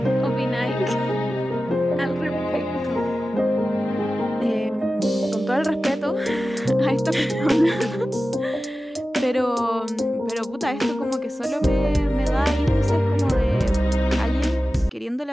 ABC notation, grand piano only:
X:1
M:4/4
L:1/8
Q:1/4=145
K:Gphr
V:1 name="Grand piano"
[Cc] [B,B]2 [A,A] [B,B] [A,A] [G,G] [B,B] | [Cc] [Dd]2 [Ee] [Dd] [Cc] [B,B]2 | [Cc] [B,B]2 [A,A] [B,B] [Cc]2 [Ee] | [Cc] [Dd]2 [Ee] [Dd] [Cc] [B,B]2 |
[Cc] [B,B]2 [A,A] [B,B] [A,A] [G,G] [B,B] | [Cc] [Dd]2 [Ee] [Dd] [Cc] [B,B]2 | [Cc] [B,B]2 [A,A] [B,B] [Cc]2 [Ee] | [Cc] [Dd]2 [Ee] [Dd] [Cc] [B,B]2 |
z8 |]